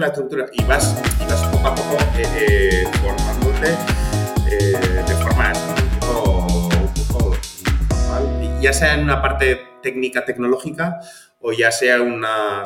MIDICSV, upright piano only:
0, 0, Header, 1, 2, 480
1, 0, Start_track
1, 0, Tempo, 472441
1, 593, Time_signature, 4, 2, 24, 8
1, 12446, End_track
2, 0, Start_track
2, 0, Title_t, "Upright piano"
2, 0, Program_c, 0, 0
2, 595, Note_on_c, 0, 49, 104
2, 595, Note_on_c, 0, 59, 95
2, 595, Note_on_c, 0, 64, 93
2, 595, Note_on_c, 0, 66, 89
2, 596, Note_on_c, 0, 75, 109
2, 919, Note_off_c, 0, 49, 0
2, 919, Note_off_c, 0, 59, 0
2, 919, Note_off_c, 0, 64, 0
2, 919, Note_off_c, 0, 66, 0
2, 919, Note_off_c, 0, 75, 0
2, 976, Note_on_c, 0, 49, 77
2, 976, Note_on_c, 0, 59, 73
2, 976, Note_on_c, 0, 64, 70
2, 976, Note_on_c, 0, 66, 67
2, 976, Note_on_c, 0, 75, 88
2, 1064, Note_off_c, 0, 49, 0
2, 1064, Note_off_c, 0, 59, 0
2, 1064, Note_off_c, 0, 64, 0
2, 1064, Note_off_c, 0, 66, 0
2, 1064, Note_off_c, 0, 75, 0
2, 1216, Note_on_c, 0, 75, 97
2, 1217, Note_on_c, 0, 52, 91
2, 1217, Note_on_c, 0, 59, 84
2, 1217, Note_on_c, 0, 64, 83
2, 1217, Note_on_c, 0, 68, 80
2, 1531, Note_off_c, 0, 52, 0
2, 1531, Note_off_c, 0, 59, 0
2, 1531, Note_off_c, 0, 64, 0
2, 1531, Note_off_c, 0, 68, 0
2, 1531, Note_off_c, 0, 75, 0
2, 1555, Note_on_c, 0, 52, 86
2, 1555, Note_on_c, 0, 59, 83
2, 1555, Note_on_c, 0, 64, 82
2, 1555, Note_on_c, 0, 68, 81
2, 1555, Note_on_c, 0, 78, 97
2, 1770, Note_off_c, 0, 59, 0
2, 1770, Note_off_c, 0, 68, 0
2, 1770, Note_off_c, 0, 78, 0
2, 1771, Note_off_c, 0, 52, 0
2, 1771, Note_off_c, 0, 64, 0
2, 1795, Note_on_c, 0, 52, 93
2, 1795, Note_on_c, 0, 59, 86
2, 1795, Note_on_c, 0, 64, 87
2, 1795, Note_on_c, 0, 68, 88
2, 1795, Note_on_c, 0, 75, 100
2, 1901, Note_off_c, 0, 59, 0
2, 1901, Note_off_c, 0, 64, 0
2, 1902, Note_off_c, 0, 52, 0
2, 1902, Note_off_c, 0, 68, 0
2, 1902, Note_off_c, 0, 75, 0
2, 1936, Note_on_c, 0, 52, 104
2, 1936, Note_on_c, 0, 59, 95
2, 1936, Note_on_c, 0, 64, 91
2, 1936, Note_on_c, 0, 68, 92
2, 1936, Note_on_c, 0, 75, 114
2, 2024, Note_off_c, 0, 52, 0
2, 2024, Note_off_c, 0, 59, 0
2, 2024, Note_off_c, 0, 64, 0
2, 2024, Note_off_c, 0, 68, 0
2, 2024, Note_off_c, 0, 75, 0
2, 2274, Note_on_c, 0, 66, 74
2, 2275, Note_on_c, 0, 51, 85
2, 2275, Note_on_c, 0, 61, 77
2, 2275, Note_on_c, 0, 70, 77
2, 2275, Note_on_c, 0, 75, 96
2, 2401, Note_off_c, 0, 51, 0
2, 2401, Note_off_c, 0, 61, 0
2, 2401, Note_off_c, 0, 66, 0
2, 2401, Note_off_c, 0, 70, 0
2, 2401, Note_off_c, 0, 75, 0
2, 2896, Note_on_c, 0, 61, 73
2, 2896, Note_on_c, 0, 66, 74
2, 2896, Note_on_c, 0, 80, 90
2, 2897, Note_on_c, 0, 51, 89
2, 2897, Note_on_c, 0, 70, 77
2, 3102, Note_off_c, 0, 51, 0
2, 3102, Note_off_c, 0, 61, 0
2, 3102, Note_off_c, 0, 66, 0
2, 3102, Note_off_c, 0, 70, 0
2, 3102, Note_off_c, 0, 80, 0
2, 3135, Note_on_c, 0, 80, 85
2, 3136, Note_on_c, 0, 44, 76
2, 3136, Note_on_c, 0, 60, 73
2, 3136, Note_on_c, 0, 66, 74
2, 3136, Note_on_c, 0, 68, 72
2, 3450, Note_off_c, 0, 44, 0
2, 3450, Note_off_c, 0, 60, 0
2, 3450, Note_off_c, 0, 66, 0
2, 3450, Note_off_c, 0, 68, 0
2, 3450, Note_off_c, 0, 80, 0
2, 3473, Note_on_c, 0, 44, 92
2, 3473, Note_on_c, 0, 60, 87
2, 3473, Note_on_c, 0, 66, 81
2, 3473, Note_on_c, 0, 68, 86
2, 3474, Note_on_c, 0, 78, 102
2, 3690, Note_off_c, 0, 44, 0
2, 3690, Note_off_c, 0, 60, 0
2, 3690, Note_off_c, 0, 66, 0
2, 3690, Note_off_c, 0, 68, 0
2, 3690, Note_off_c, 0, 78, 0
2, 3713, Note_on_c, 0, 44, 87
2, 3713, Note_on_c, 0, 60, 77
2, 3713, Note_on_c, 0, 66, 80
2, 3713, Note_on_c, 0, 68, 82
2, 3713, Note_on_c, 0, 75, 99
2, 3929, Note_off_c, 0, 44, 0
2, 3929, Note_off_c, 0, 60, 0
2, 3929, Note_off_c, 0, 68, 0
2, 3930, Note_off_c, 0, 66, 0
2, 3930, Note_off_c, 0, 75, 0
2, 3953, Note_on_c, 0, 44, 91
2, 3953, Note_on_c, 0, 60, 78
2, 3953, Note_on_c, 0, 68, 83
2, 3954, Note_on_c, 0, 66, 83
2, 3954, Note_on_c, 0, 72, 100
2, 4170, Note_off_c, 0, 44, 0
2, 4170, Note_off_c, 0, 60, 0
2, 4170, Note_off_c, 0, 66, 0
2, 4170, Note_off_c, 0, 68, 0
2, 4170, Note_off_c, 0, 72, 0
2, 4192, Note_on_c, 0, 66, 75
2, 4193, Note_on_c, 0, 60, 86
2, 4193, Note_on_c, 0, 68, 75
2, 4193, Note_on_c, 0, 75, 93
2, 4377, Note_off_c, 0, 66, 0
2, 4377, Note_off_c, 0, 68, 0
2, 4377, Note_off_c, 0, 75, 0
2, 4378, Note_off_c, 0, 60, 0
2, 4814, Note_on_c, 0, 49, 79
2, 4814, Note_on_c, 0, 59, 74
2, 4814, Note_on_c, 0, 64, 76
2, 4814, Note_on_c, 0, 66, 73
2, 4814, Note_on_c, 0, 75, 88
2, 4903, Note_off_c, 0, 49, 0
2, 4903, Note_off_c, 0, 59, 0
2, 4903, Note_off_c, 0, 64, 0
2, 4903, Note_off_c, 0, 66, 0
2, 4903, Note_off_c, 0, 75, 0
2, 5053, Note_on_c, 0, 75, 105
2, 5054, Note_on_c, 0, 52, 91
2, 5054, Note_on_c, 0, 59, 83
2, 5054, Note_on_c, 0, 64, 85
2, 5054, Note_on_c, 0, 68, 87
2, 5369, Note_off_c, 0, 52, 0
2, 5369, Note_off_c, 0, 59, 0
2, 5369, Note_off_c, 0, 64, 0
2, 5369, Note_off_c, 0, 68, 0
2, 5369, Note_off_c, 0, 75, 0
2, 5393, Note_on_c, 0, 52, 87
2, 5393, Note_on_c, 0, 59, 81
2, 5394, Note_on_c, 0, 64, 81
2, 5394, Note_on_c, 0, 68, 82
2, 5394, Note_on_c, 0, 78, 101
2, 5610, Note_off_c, 0, 52, 0
2, 5610, Note_off_c, 0, 59, 0
2, 5610, Note_off_c, 0, 64, 0
2, 5610, Note_off_c, 0, 68, 0
2, 5610, Note_off_c, 0, 78, 0
2, 5634, Note_on_c, 0, 52, 93
2, 5634, Note_on_c, 0, 59, 86
2, 5634, Note_on_c, 0, 64, 84
2, 5634, Note_on_c, 0, 68, 90
2, 5634, Note_on_c, 0, 75, 107
2, 5741, Note_off_c, 0, 52, 0
2, 5741, Note_off_c, 0, 59, 0
2, 5741, Note_off_c, 0, 64, 0
2, 5741, Note_off_c, 0, 68, 0
2, 5741, Note_off_c, 0, 75, 0
2, 5775, Note_on_c, 0, 52, 105
2, 5775, Note_on_c, 0, 59, 96
2, 5775, Note_on_c, 0, 64, 94
2, 5775, Note_on_c, 0, 68, 95
2, 5775, Note_on_c, 0, 75, 110
2, 5863, Note_off_c, 0, 52, 0
2, 5863, Note_off_c, 0, 59, 0
2, 5863, Note_off_c, 0, 64, 0
2, 5863, Note_off_c, 0, 68, 0
2, 5863, Note_off_c, 0, 75, 0
2, 6113, Note_on_c, 0, 51, 91
2, 6113, Note_on_c, 0, 61, 80
2, 6113, Note_on_c, 0, 66, 81
2, 6113, Note_on_c, 0, 70, 79
2, 6113, Note_on_c, 0, 75, 98
2, 6240, Note_off_c, 0, 51, 0
2, 6240, Note_off_c, 0, 61, 0
2, 6240, Note_off_c, 0, 66, 0
2, 6240, Note_off_c, 0, 70, 0
2, 6240, Note_off_c, 0, 75, 0
2, 8032, Note_on_c, 0, 59, 85
2, 8032, Note_on_c, 0, 66, 76
2, 8032, Note_on_c, 0, 75, 98
2, 8033, Note_on_c, 0, 64, 77
2, 11210, Note_off_c, 0, 59, 0
2, 11210, Note_off_c, 0, 66, 0
2, 11210, Note_off_c, 0, 75, 0
2, 11211, Note_off_c, 0, 64, 0
2, 12446, End_track
0, 0, End_of_file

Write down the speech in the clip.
la estructura. Y vas, y vas poco a poco eh, eh, formándote eh, de forma esa, ¿no? Un poco, un poco informal, ya sea en una parte técnica, tecnológica, o ya sea una